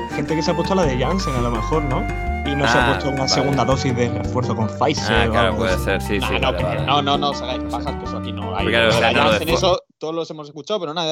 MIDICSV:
0, 0, Header, 1, 5, 480
1, 0, Start_track
1, 0, Key_signature, -2, "minor"
1, 0, Tempo, 360794
1, 379, Time_signature, 4, 2, 24, 8
1, 12974, End_track
2, 0, Start_track
2, 0, Title_t, "Flute"
2, 0, Program_c, 0, 73
2, 152, Note_on_c, 0, 79, 86
2, 232, Note_off_c, 0, 79, 0
2, 400, Note_on_c, 0, 81, 96
2, 1296, Note_off_c, 0, 81, 0
2, 1365, Note_on_c, 0, 84, 101
2, 1576, Note_off_c, 0, 84, 0
2, 1602, Note_on_c, 0, 86, 118
2, 2037, Note_off_c, 0, 86, 0
2, 2075, Note_on_c, 0, 84, 93
2, 2290, Note_off_c, 0, 84, 0
2, 2317, Note_on_c, 0, 77, 99
2, 3281, Note_on_c, 0, 79, 95
2, 3301, Note_off_c, 0, 77, 0
2, 3509, Note_off_c, 0, 79, 0
2, 3532, Note_on_c, 0, 82, 113
2, 4012, Note_on_c, 0, 78, 93
2, 4032, Note_off_c, 0, 82, 0
2, 5675, Note_off_c, 0, 78, 0
2, 12974, End_track
3, 0, Start_track
3, 0, Title_t, "Grand piano"
3, 0, Program_c, 1, 0
3, 129, Note_on_c, 1, 50, 82
3, 140, Note_on_c, 1, 62, 85
3, 143, Note_on_c, 1, 74, 84
3, 527, Note_off_c, 1, 50, 0
3, 533, Note_off_c, 1, 62, 0
3, 535, Note_off_c, 1, 74, 0
3, 609, Note_on_c, 1, 55, 76
3, 613, Note_on_c, 1, 67, 79
3, 618, Note_on_c, 1, 69, 74
3, 1007, Note_off_c, 1, 55, 0
3, 1009, Note_off_c, 1, 67, 0
3, 1012, Note_off_c, 1, 69, 0
3, 1086, Note_on_c, 1, 55, 75
3, 1091, Note_on_c, 1, 67, 73
3, 1092, Note_on_c, 1, 69, 81
3, 1484, Note_off_c, 1, 55, 0
3, 1487, Note_off_c, 1, 67, 0
3, 1488, Note_off_c, 1, 69, 0
3, 1570, Note_on_c, 1, 50, 89
3, 1574, Note_on_c, 1, 74, 79
3, 1580, Note_on_c, 1, 62, 82
3, 1967, Note_off_c, 1, 50, 0
3, 1969, Note_off_c, 1, 74, 0
3, 1973, Note_off_c, 1, 62, 0
3, 2051, Note_on_c, 1, 53, 70
3, 2052, Note_on_c, 1, 65, 71
3, 2052, Note_on_c, 1, 67, 72
3, 2250, Note_off_c, 1, 53, 0
3, 2251, Note_off_c, 1, 65, 0
3, 2251, Note_off_c, 1, 67, 0
3, 2295, Note_on_c, 1, 50, 87
3, 2295, Note_on_c, 1, 62, 84
3, 2300, Note_on_c, 1, 74, 85
3, 2690, Note_off_c, 1, 50, 0
3, 2690, Note_off_c, 1, 62, 0
3, 2693, Note_off_c, 1, 74, 0
3, 2775, Note_on_c, 1, 53, 60
3, 2779, Note_on_c, 1, 65, 63
3, 2781, Note_on_c, 1, 67, 65
3, 3170, Note_off_c, 1, 53, 0
3, 3172, Note_off_c, 1, 65, 0
3, 3173, Note_off_c, 1, 67, 0
3, 3249, Note_on_c, 1, 50, 75
3, 3253, Note_on_c, 1, 62, 76
3, 3256, Note_on_c, 1, 74, 77
3, 3449, Note_off_c, 1, 50, 0
3, 3452, Note_off_c, 1, 62, 0
3, 3454, Note_off_c, 1, 74, 0
3, 3499, Note_on_c, 1, 53, 67
3, 3501, Note_on_c, 1, 65, 76
3, 3509, Note_on_c, 1, 67, 82
3, 3892, Note_off_c, 1, 53, 0
3, 3893, Note_off_c, 1, 65, 0
3, 3898, Note_off_c, 1, 67, 0
3, 3979, Note_on_c, 1, 50, 76
3, 3979, Note_on_c, 1, 62, 80
3, 3982, Note_on_c, 1, 74, 90
3, 4372, Note_off_c, 1, 50, 0
3, 4372, Note_off_c, 1, 62, 0
3, 4374, Note_off_c, 1, 74, 0
3, 4454, Note_on_c, 1, 66, 72
3, 4456, Note_on_c, 1, 54, 84
3, 4461, Note_on_c, 1, 69, 86
3, 4849, Note_off_c, 1, 66, 0
3, 4851, Note_off_c, 1, 54, 0
3, 4854, Note_off_c, 1, 69, 0
3, 4938, Note_on_c, 1, 66, 80
3, 4942, Note_on_c, 1, 54, 81
3, 4942, Note_on_c, 1, 69, 86
3, 5332, Note_off_c, 1, 66, 0
3, 5334, Note_off_c, 1, 54, 0
3, 5334, Note_off_c, 1, 69, 0
3, 5411, Note_on_c, 1, 50, 85
3, 5418, Note_on_c, 1, 62, 83
3, 5420, Note_on_c, 1, 74, 86
3, 5808, Note_off_c, 1, 50, 0
3, 5812, Note_off_c, 1, 62, 0
3, 5813, Note_off_c, 1, 74, 0
3, 5892, Note_on_c, 1, 55, 73
3, 5895, Note_on_c, 1, 67, 70
3, 5897, Note_on_c, 1, 70, 80
3, 6091, Note_off_c, 1, 55, 0
3, 6093, Note_off_c, 1, 67, 0
3, 6094, Note_off_c, 1, 70, 0
3, 6130, Note_on_c, 1, 50, 79
3, 6130, Note_on_c, 1, 62, 85
3, 6132, Note_on_c, 1, 74, 86
3, 6527, Note_off_c, 1, 50, 0
3, 6527, Note_off_c, 1, 62, 0
3, 6528, Note_off_c, 1, 74, 0
3, 6611, Note_on_c, 1, 55, 68
3, 6616, Note_on_c, 1, 67, 62
3, 6621, Note_on_c, 1, 79, 67
3, 6811, Note_off_c, 1, 55, 0
3, 6814, Note_off_c, 1, 67, 0
3, 6817, Note_off_c, 1, 79, 0
3, 6840, Note_on_c, 1, 62, 76
3, 6843, Note_on_c, 1, 74, 81
3, 6851, Note_on_c, 1, 86, 81
3, 7241, Note_off_c, 1, 62, 0
3, 7243, Note_off_c, 1, 74, 0
3, 7247, Note_off_c, 1, 86, 0
3, 7324, Note_on_c, 1, 58, 83
3, 7330, Note_on_c, 1, 70, 74
3, 7330, Note_on_c, 1, 82, 81
3, 7527, Note_off_c, 1, 58, 0
3, 7530, Note_off_c, 1, 82, 0
3, 7531, Note_off_c, 1, 70, 0
3, 7581, Note_on_c, 1, 62, 70
3, 7584, Note_on_c, 1, 74, 75
3, 7590, Note_on_c, 1, 86, 81
3, 7777, Note_off_c, 1, 62, 0
3, 7779, Note_off_c, 1, 74, 0
3, 7782, Note_off_c, 1, 86, 0
3, 7824, Note_on_c, 1, 55, 76
3, 7828, Note_on_c, 1, 67, 71
3, 7834, Note_on_c, 1, 79, 77
3, 8216, Note_off_c, 1, 55, 0
3, 8218, Note_off_c, 1, 67, 0
3, 8222, Note_off_c, 1, 79, 0
3, 8306, Note_on_c, 1, 60, 81
3, 8313, Note_on_c, 1, 72, 84
3, 8320, Note_on_c, 1, 84, 84
3, 8697, Note_off_c, 1, 60, 0
3, 8701, Note_off_c, 1, 72, 0
3, 8705, Note_off_c, 1, 84, 0
3, 8800, Note_on_c, 1, 51, 94
3, 8801, Note_on_c, 1, 63, 90
3, 8811, Note_on_c, 1, 75, 97
3, 9185, Note_off_c, 1, 51, 0
3, 9186, Note_off_c, 1, 63, 0
3, 9192, Note_off_c, 1, 75, 0
3, 9259, Note_on_c, 1, 55, 86
3, 9262, Note_on_c, 1, 67, 77
3, 9274, Note_on_c, 1, 79, 78
3, 9653, Note_off_c, 1, 55, 0
3, 9654, Note_off_c, 1, 67, 0
3, 9662, Note_off_c, 1, 79, 0
3, 9740, Note_on_c, 1, 74, 84
3, 9745, Note_on_c, 1, 62, 79
3, 9751, Note_on_c, 1, 86, 73
3, 9936, Note_off_c, 1, 74, 0
3, 9939, Note_off_c, 1, 62, 0
3, 9943, Note_off_c, 1, 86, 0
3, 9989, Note_on_c, 1, 50, 89
3, 9993, Note_on_c, 1, 62, 90
3, 9994, Note_on_c, 1, 74, 96
3, 10379, Note_off_c, 1, 50, 0
3, 10381, Note_off_c, 1, 62, 0
3, 10382, Note_off_c, 1, 74, 0
3, 10474, Note_on_c, 1, 54, 59
3, 10476, Note_on_c, 1, 66, 59
3, 10481, Note_on_c, 1, 78, 57
3, 10665, Note_off_c, 1, 54, 0
3, 10666, Note_off_c, 1, 66, 0
3, 10669, Note_off_c, 1, 78, 0
3, 10715, Note_on_c, 1, 74, 84
3, 10720, Note_on_c, 1, 62, 91
3, 10725, Note_on_c, 1, 86, 82
3, 11102, Note_off_c, 1, 74, 0
3, 11105, Note_off_c, 1, 62, 0
3, 11108, Note_off_c, 1, 86, 0
3, 11193, Note_on_c, 1, 57, 80
3, 11197, Note_on_c, 1, 81, 75
3, 11200, Note_on_c, 1, 69, 80
3, 11384, Note_off_c, 1, 57, 0
3, 11386, Note_off_c, 1, 81, 0
3, 11388, Note_off_c, 1, 69, 0
3, 11431, Note_on_c, 1, 62, 78
3, 11431, Note_on_c, 1, 74, 70
3, 11433, Note_on_c, 1, 86, 71
3, 11623, Note_off_c, 1, 62, 0
3, 11623, Note_off_c, 1, 74, 0
3, 11624, Note_off_c, 1, 86, 0
3, 11668, Note_on_c, 1, 57, 75
3, 11676, Note_on_c, 1, 69, 74
3, 11679, Note_on_c, 1, 81, 75
3, 12058, Note_off_c, 1, 57, 0
3, 12063, Note_off_c, 1, 69, 0
3, 12064, Note_off_c, 1, 81, 0
3, 12139, Note_on_c, 1, 60, 84
3, 12148, Note_on_c, 1, 72, 83
3, 12151, Note_on_c, 1, 84, 80
3, 12532, Note_off_c, 1, 60, 0
3, 12538, Note_off_c, 1, 72, 0
3, 12540, Note_off_c, 1, 84, 0
3, 12615, Note_on_c, 1, 53, 94
3, 12622, Note_on_c, 1, 65, 97
3, 12630, Note_on_c, 1, 77, 95
3, 12974, Note_off_c, 1, 53, 0
3, 12974, Note_off_c, 1, 65, 0
3, 12974, Note_off_c, 1, 77, 0
3, 12974, End_track
4, 0, Start_track
4, 0, Title_t, "Upright bass"
4, 0, Program_c, 2, 32
4, 0, Note_on_c, 2, 38, 81
4, 1017, Note_off_c, 2, 38, 0
4, 1095, Note_on_c, 2, 33, 98
4, 1766, Note_off_c, 2, 33, 0
4, 1814, Note_on_c, 2, 31, 95
4, 2939, Note_off_c, 2, 31, 0
4, 3014, Note_on_c, 2, 38, 105
4, 3685, Note_off_c, 2, 38, 0
4, 3724, Note_on_c, 2, 38, 93
4, 4854, Note_off_c, 2, 38, 0
4, 4930, Note_on_c, 2, 42, 102
4, 5603, Note_off_c, 2, 42, 0
4, 5644, Note_on_c, 2, 43, 89
4, 6774, Note_off_c, 2, 43, 0
4, 6853, Note_on_c, 2, 38, 91
4, 7525, Note_off_c, 2, 38, 0
4, 7573, Note_on_c, 2, 36, 94
4, 8699, Note_off_c, 2, 36, 0
4, 8767, Note_on_c, 2, 43, 86
4, 9442, Note_off_c, 2, 43, 0
4, 9503, Note_on_c, 2, 38, 88
4, 10624, Note_off_c, 2, 38, 0
4, 10703, Note_on_c, 2, 42, 86
4, 11371, Note_off_c, 2, 42, 0
4, 11420, Note_on_c, 2, 41, 86
4, 12543, Note_off_c, 2, 41, 0
4, 12624, Note_on_c, 2, 36, 102
4, 12974, Note_off_c, 2, 36, 0
4, 12974, End_track
5, 0, Start_track
5, 0, Title_t, "Drums"
5, 146, Note_on_c, 9, 63, 36
5, 279, Note_off_c, 9, 63, 0
5, 380, Note_on_c, 9, 63, 33
5, 385, Note_on_c, 9, 65, 80
5, 513, Note_off_c, 9, 63, 0
5, 518, Note_off_c, 9, 65, 0
5, 620, Note_on_c, 9, 63, 33
5, 753, Note_off_c, 9, 63, 0
5, 857, Note_on_c, 9, 65, 68
5, 857, Note_on_c, 9, 66, 55
5, 862, Note_on_c, 9, 63, 92
5, 990, Note_off_c, 9, 65, 0
5, 990, Note_off_c, 9, 66, 0
5, 995, Note_off_c, 9, 63, 0
5, 1104, Note_on_c, 9, 65, 93
5, 1106, Note_on_c, 9, 64, 72
5, 1237, Note_off_c, 9, 65, 0
5, 1240, Note_off_c, 9, 64, 0
5, 1350, Note_on_c, 9, 63, 34
5, 1483, Note_off_c, 9, 63, 0
5, 1583, Note_on_c, 9, 63, 38
5, 1590, Note_on_c, 9, 65, 73
5, 1716, Note_off_c, 9, 63, 0
5, 1723, Note_off_c, 9, 65, 0
5, 1818, Note_on_c, 9, 63, 74
5, 1823, Note_on_c, 9, 66, 75
5, 1951, Note_off_c, 9, 63, 0
5, 1956, Note_off_c, 9, 66, 0
5, 2061, Note_on_c, 9, 65, 91
5, 2062, Note_on_c, 9, 63, 35
5, 2194, Note_off_c, 9, 65, 0
5, 2195, Note_off_c, 9, 63, 0
5, 2296, Note_on_c, 9, 63, 35
5, 2302, Note_on_c, 9, 65, 68
5, 2429, Note_off_c, 9, 63, 0
5, 2435, Note_off_c, 9, 65, 0
5, 2537, Note_on_c, 9, 63, 29
5, 2537, Note_on_c, 9, 65, 73
5, 2670, Note_off_c, 9, 63, 0
5, 2671, Note_off_c, 9, 65, 0
5, 2776, Note_on_c, 9, 63, 60
5, 2787, Note_on_c, 9, 65, 87
5, 2787, Note_on_c, 9, 66, 64
5, 2909, Note_off_c, 9, 63, 0
5, 2920, Note_off_c, 9, 65, 0
5, 2920, Note_off_c, 9, 66, 0
5, 3254, Note_on_c, 9, 63, 36
5, 3268, Note_on_c, 9, 65, 65
5, 3387, Note_off_c, 9, 63, 0
5, 3401, Note_off_c, 9, 65, 0
5, 3498, Note_on_c, 9, 63, 37
5, 3510, Note_on_c, 9, 65, 71
5, 3631, Note_off_c, 9, 63, 0
5, 3643, Note_off_c, 9, 65, 0
5, 3735, Note_on_c, 9, 63, 80
5, 3743, Note_on_c, 9, 65, 86
5, 3743, Note_on_c, 9, 66, 76
5, 3868, Note_off_c, 9, 63, 0
5, 3877, Note_off_c, 9, 65, 0
5, 3877, Note_off_c, 9, 66, 0
5, 3977, Note_on_c, 9, 63, 37
5, 4110, Note_off_c, 9, 63, 0
5, 4216, Note_on_c, 9, 63, 34
5, 4219, Note_on_c, 9, 65, 87
5, 4349, Note_off_c, 9, 63, 0
5, 4352, Note_off_c, 9, 65, 0
5, 4454, Note_on_c, 9, 63, 33
5, 4587, Note_off_c, 9, 63, 0
5, 4697, Note_on_c, 9, 63, 89
5, 4699, Note_on_c, 9, 65, 69
5, 4699, Note_on_c, 9, 66, 65
5, 4830, Note_off_c, 9, 63, 0
5, 4832, Note_off_c, 9, 65, 0
5, 4832, Note_off_c, 9, 66, 0
5, 4940, Note_on_c, 9, 64, 80
5, 4943, Note_on_c, 9, 65, 91
5, 5073, Note_off_c, 9, 64, 0
5, 5077, Note_off_c, 9, 65, 0
5, 5180, Note_on_c, 9, 65, 80
5, 5183, Note_on_c, 9, 63, 37
5, 5313, Note_off_c, 9, 65, 0
5, 5316, Note_off_c, 9, 63, 0
5, 5417, Note_on_c, 9, 63, 35
5, 5550, Note_off_c, 9, 63, 0
5, 5646, Note_on_c, 9, 66, 74
5, 5662, Note_on_c, 9, 63, 69
5, 5779, Note_off_c, 9, 66, 0
5, 5795, Note_off_c, 9, 63, 0
5, 5889, Note_on_c, 9, 66, 72
5, 5905, Note_on_c, 9, 63, 37
5, 6022, Note_off_c, 9, 66, 0
5, 6038, Note_off_c, 9, 63, 0
5, 6140, Note_on_c, 9, 63, 36
5, 6273, Note_off_c, 9, 63, 0
5, 6377, Note_on_c, 9, 63, 35
5, 6510, Note_off_c, 9, 63, 0
5, 6615, Note_on_c, 9, 63, 64
5, 6615, Note_on_c, 9, 66, 58
5, 6615, Note_on_c, 9, 68, 118
5, 6748, Note_off_c, 9, 63, 0
5, 6748, Note_off_c, 9, 66, 0
5, 6748, Note_off_c, 9, 68, 0
5, 7090, Note_on_c, 9, 68, 65
5, 7095, Note_on_c, 9, 63, 35
5, 7223, Note_off_c, 9, 68, 0
5, 7228, Note_off_c, 9, 63, 0
5, 7335, Note_on_c, 9, 63, 39
5, 7340, Note_on_c, 9, 68, 83
5, 7468, Note_off_c, 9, 63, 0
5, 7473, Note_off_c, 9, 68, 0
5, 7574, Note_on_c, 9, 66, 74
5, 7574, Note_on_c, 9, 68, 102
5, 7576, Note_on_c, 9, 63, 86
5, 7707, Note_off_c, 9, 66, 0
5, 7707, Note_off_c, 9, 68, 0
5, 7709, Note_off_c, 9, 63, 0
5, 7824, Note_on_c, 9, 63, 39
5, 7957, Note_off_c, 9, 63, 0
5, 8059, Note_on_c, 9, 68, 97
5, 8063, Note_on_c, 9, 63, 37
5, 8192, Note_off_c, 9, 68, 0
5, 8196, Note_off_c, 9, 63, 0
5, 8310, Note_on_c, 9, 63, 33
5, 8311, Note_on_c, 9, 68, 94
5, 8444, Note_off_c, 9, 63, 0
5, 8444, Note_off_c, 9, 68, 0
5, 8538, Note_on_c, 9, 66, 57
5, 8548, Note_on_c, 9, 63, 87
5, 8671, Note_off_c, 9, 66, 0
5, 8682, Note_off_c, 9, 63, 0
5, 8771, Note_on_c, 9, 68, 109
5, 8783, Note_on_c, 9, 64, 88
5, 8904, Note_off_c, 9, 68, 0
5, 8916, Note_off_c, 9, 64, 0
5, 9018, Note_on_c, 9, 68, 75
5, 9027, Note_on_c, 9, 63, 38
5, 9027, Note_on_c, 9, 64, 76
5, 9151, Note_off_c, 9, 68, 0
5, 9160, Note_off_c, 9, 63, 0
5, 9160, Note_off_c, 9, 64, 0
5, 9263, Note_on_c, 9, 63, 35
5, 9396, Note_off_c, 9, 63, 0
5, 9499, Note_on_c, 9, 63, 78
5, 9501, Note_on_c, 9, 66, 80
5, 9501, Note_on_c, 9, 68, 71
5, 9632, Note_off_c, 9, 63, 0
5, 9634, Note_off_c, 9, 66, 0
5, 9634, Note_off_c, 9, 68, 0
5, 9738, Note_on_c, 9, 68, 108
5, 9748, Note_on_c, 9, 63, 36
5, 9871, Note_off_c, 9, 68, 0
5, 9881, Note_off_c, 9, 63, 0
5, 9990, Note_on_c, 9, 63, 36
5, 10123, Note_off_c, 9, 63, 0
5, 10231, Note_on_c, 9, 63, 35
5, 10364, Note_off_c, 9, 63, 0
5, 10473, Note_on_c, 9, 66, 69
5, 10473, Note_on_c, 9, 68, 109
5, 10475, Note_on_c, 9, 63, 64
5, 10606, Note_off_c, 9, 66, 0
5, 10606, Note_off_c, 9, 68, 0
5, 10608, Note_off_c, 9, 63, 0
5, 10949, Note_on_c, 9, 63, 39
5, 10958, Note_on_c, 9, 68, 62
5, 11082, Note_off_c, 9, 63, 0
5, 11091, Note_off_c, 9, 68, 0
5, 11195, Note_on_c, 9, 63, 38
5, 11202, Note_on_c, 9, 68, 75
5, 11328, Note_off_c, 9, 63, 0
5, 11335, Note_off_c, 9, 68, 0
5, 11431, Note_on_c, 9, 63, 79
5, 11446, Note_on_c, 9, 66, 78
5, 11446, Note_on_c, 9, 68, 106
5, 11564, Note_off_c, 9, 63, 0
5, 11579, Note_off_c, 9, 66, 0
5, 11579, Note_off_c, 9, 68, 0
5, 11670, Note_on_c, 9, 63, 34
5, 11803, Note_off_c, 9, 63, 0
5, 11913, Note_on_c, 9, 63, 33
5, 11925, Note_on_c, 9, 68, 97
5, 12046, Note_off_c, 9, 63, 0
5, 12058, Note_off_c, 9, 68, 0
5, 12151, Note_on_c, 9, 63, 33
5, 12156, Note_on_c, 9, 68, 90
5, 12284, Note_off_c, 9, 63, 0
5, 12289, Note_off_c, 9, 68, 0
5, 12394, Note_on_c, 9, 63, 100
5, 12406, Note_on_c, 9, 66, 57
5, 12527, Note_off_c, 9, 63, 0
5, 12539, Note_off_c, 9, 66, 0
5, 12631, Note_on_c, 9, 63, 112
5, 12637, Note_on_c, 9, 68, 100
5, 12764, Note_off_c, 9, 63, 0
5, 12770, Note_off_c, 9, 68, 0
5, 12785, Note_on_c, 9, 63, 81
5, 12872, Note_on_c, 9, 68, 68
5, 12918, Note_off_c, 9, 63, 0
5, 12974, Note_off_c, 9, 68, 0
5, 12974, End_track
0, 0, End_of_file